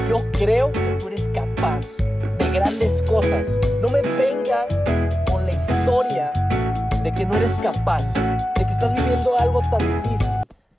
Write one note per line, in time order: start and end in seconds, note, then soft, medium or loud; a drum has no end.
0.00 0.30 A1 medium
0.00 2.37 A4 medium
0.18 closed hi-hat soft
0.34 0.70 A1 loud
0.34 kick loud
0.34 cross-stick loud
0.34 closed hi-hat medium
0.74 0.97 F#1 medium
0.74 0.91 A3 medium
0.74 0.91 C#4 medium
0.74 0.92 C#4 medium
0.74 0.92 F#4 medium
0.74 0.92 F#4 loud
0.74 0.92 A4 medium
0.74 closed hi-hat medium
1.00 closed hi-hat medium
1.17 1.53 A1 medium
1.17 closed hi-hat medium
1.57 1.80 A1 medium
1.57 1.73 A3 medium
1.57 1.74 C#4 medium
1.57 1.74 F#4 medium
1.57 1.74 A4 medium
1.57 closed hi-hat medium
1.82 closed hi-hat soft
1.99 2.35 G#1 medium
1.99 2.84 C#5 medium
1.99 kick loud
2.23 muted clean electric guitar stroke soft
2.40 2.62 D#1 medium
2.40 2.56 A3 medium
2.40 2.56 C#4 medium
2.40 2.56 F#4 medium
2.40 2.57 A4 medium
2.40 snare medium
2.65 snare medium
2.81 3.39 E1 loud
2.81 2.96 E3 medium
2.81 3.22 B4 medium
2.81 closed hi-hat medium
3.06 closed hi-hat medium
3.22 3.37 C#3 medium
3.22 3.38 G#3 medium
3.22 3.38 B3 medium
3.22 3.39 E4 medium
3.22 3.39 E4 loud
3.22 3.39 G#4 medium
3.22 4.50 B4 loud
3.22 closed hi-hat medium
3.47 3.98 G#1 medium
3.47 3.57 B2 medium
3.62 3.79 B2 medium
3.62 kick loud
3.62 cross-stick loud
3.62 closed hi-hat medium
3.88 closed hi-hat soft
4.04 4.20 C#3 medium
4.04 4.20 G#3 medium
4.04 4.21 G#3 medium
4.04 4.21 B3 medium
4.04 4.21 E4 medium
4.04 4.21 E4 loud
4.04 4.21 G#4 medium
4.04 open hi-hat medium
4.28 4.40 G#3 medium
4.28 4.40 B3 medium
4.28 4.40 E4 medium
4.28 4.40 G#4 medium
4.28 closed hi-hat soft
4.45 4.85 D5 medium
4.45 closed hi-hat medium
4.70 4.85 F#1 medium
4.70 4.80 E3 medium
4.70 closed hi-hat medium
4.86 5.23 E1 medium
4.86 5.02 B2 medium
4.86 5.02 G#3 loud
4.86 5.03 G#3 medium
4.86 5.03 B3 medium
4.86 5.03 B3 loud
4.86 5.03 E4 medium
4.86 5.03 E4 loud
4.86 5.03 G#4 loud
4.86 5.72 E5 medium
4.86 closed hi-hat medium
5.11 muted clean electric guitar stroke soft
5.11 closed hi-hat soft
5.27 5.64 E1 medium
5.27 5.43 B2 medium
5.27 kick loud
5.27 cross-stick loud
5.27 closed hi-hat medium
5.52 5.62 C#3 medium
5.52 closed hi-hat soft
5.68 5.91 F1 loud
5.68 5.84 B2 medium
5.68 5.84 G#3 medium
5.68 5.85 G#3 medium
5.68 5.85 B3 medium
5.68 5.85 E4 medium
5.68 5.86 E4 medium
5.68 5.86 G#4 medium
5.68 8.16 F#5 loud
5.68 open hi-hat medium
6.10 6.25 C#3 medium
6.10 closed hi-hat medium
6.35 6.49 F#1 loud
6.35 closed hi-hat medium
6.50 6.88 A1 loud
6.50 6.66 B2 medium
6.50 6.67 A3 medium
6.50 6.67 C#4 medium
6.50 6.68 F#4 medium
6.50 6.67 F#4 loud
6.50 6.68 A4 medium
6.50 closed hi-hat medium
6.75 6.86 A2 medium
6.75 closed hi-hat soft
6.91 7.28 A1 loud
6.91 7.07 A2 medium
6.91 kick loud
6.91 cross-stick loud
6.91 closed hi-hat medium
7.16 muted clean electric guitar stroke soft
7.16 closed hi-hat medium
7.33 7.56 F#1 medium
7.33 7.48 B2 medium
7.33 7.49 A3 medium
7.33 7.50 C#4 medium
7.33 7.50 F#4 medium
7.33 7.50 F#4 loud
7.33 7.50 A4 loud
7.33 open hi-hat soft
7.57 7.68 A3 medium
7.57 7.69 C#4 medium
7.57 7.69 F#4 medium
7.57 7.69 A4 medium
7.74 8.11 A1 loud
7.74 closed hi-hat medium
7.99 8.09 C#3 medium
7.99 closed hi-hat medium
8.15 8.38 A1 loud
8.15 8.31 A2 medium
8.15 8.31 A3 medium
8.15 8.32 C#4 medium
8.15 8.32 C#4 loud
8.15 8.32 F#4 medium
8.15 8.32 F#4 loud
8.15 8.32 A4 medium
8.15 9.36 F#5 medium
8.15 closed hi-hat medium
8.39 closed hi-hat soft
8.55 8.93 G#1 loud
8.55 kick loud
8.55 cross-stick loud
8.55 closed hi-hat loud
8.81 8.91 B2 medium
8.81 closed hi-hat soft
8.97 9.20 D#1 loud
8.97 9.13 C#3 medium
8.97 9.13 A3 loud
8.97 9.14 A3 medium
8.97 9.14 C#4 medium
8.97 9.14 C#4 loud
8.97 9.14 F#4 medium
8.97 9.14 F#4 loud
8.97 9.14 A4 medium
8.97 cross-stick medium
8.97 open hi-hat medium
9.22 closed hi-hat soft
9.39 9.97 E1 loud
9.39 9.54 E3 medium
9.39 10.18 G#5 loud
9.39 closed hi-hat medium
9.64 closed hi-hat soft
9.79 9.95 C#3 medium
9.79 9.96 G#3 medium
9.79 9.96 B3 medium
9.79 9.96 E4 medium
9.79 9.97 G#4 loud
9.79 closed hi-hat medium
10.04 10.43 G#1 medium
10.04 10.15 B2 medium
10.04 closed hi-hat soft
10.20 10.36 B2 medium
10.20 10.43 F#5 loud
10.20 kick loud
10.20 cross-stick loud
10.20 closed hi-hat medium